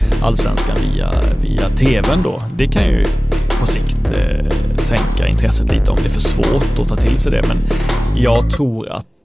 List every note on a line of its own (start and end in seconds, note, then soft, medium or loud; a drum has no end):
0.00 1.11 D1 loud
0.12 snare medium
0.12 closed hi-hat soft
0.21 closed hi-hat medium
0.39 snare medium
0.57 snare loud
0.57 closed hi-hat medium
0.76 snare medium
0.94 closed hi-hat medium
1.03 closed hi-hat soft
1.12 1.29 A1 medium
1.12 kick medium
1.22 snare medium
1.31 2.21 D1 loud
1.31 closed hi-hat medium
1.58 snare medium
1.58 closed hi-hat soft
1.67 closed hi-hat medium
1.85 snare medium
2.04 snare loud
2.04 closed hi-hat medium
2.22 closed hi-hat soft
2.40 closed hi-hat medium
2.50 closed hi-hat soft
2.59 2.76 D1 medium
2.77 4.04 D1 loud
2.77 kick loud
2.77 closed hi-hat medium
3.05 snare medium
3.05 closed hi-hat soft
3.13 closed hi-hat medium
3.32 snare medium
3.50 snare loud
3.50 closed hi-hat medium
3.69 snare medium
3.69 closed hi-hat soft
3.87 closed hi-hat medium
3.96 closed hi-hat soft
4.05 4.22 A1 medium
4.05 kick medium
4.14 snare soft
4.23 5.16 D1 loud
4.23 closed hi-hat medium
4.51 snare medium
4.51 closed hi-hat soft
4.60 closed hi-hat medium
4.78 snare medium
4.97 snare loud
4.97 closed hi-hat medium
5.14 5.68 A1 medium
5.14 closed hi-hat soft
5.33 closed hi-hat medium
5.42 closed hi-hat soft
5.69 6.96 D1 loud
5.69 kick loud
5.69 closed hi-hat medium
5.97 snare medium
5.97 closed hi-hat soft
6.06 closed hi-hat medium
6.25 snare medium
6.43 snare loud
6.43 closed hi-hat medium
6.61 snare medium
6.79 closed hi-hat medium
6.89 closed hi-hat soft
6.98 7.15 A1 loud
6.98 kick medium
7.07 snare medium
7.16 8.09 D1 loud
7.16 closed hi-hat medium
7.43 snare medium
7.43 closed hi-hat soft
7.52 closed hi-hat medium
7.71 snare medium
7.80 snare soft
7.89 snare loud
7.89 closed hi-hat medium
8.07 8.58 A1 medium
8.07 closed hi-hat soft
8.26 cross-stick medium
8.26 closed hi-hat medium
8.35 cross-stick medium
8.35 closed hi-hat soft
8.53 cross-stick medium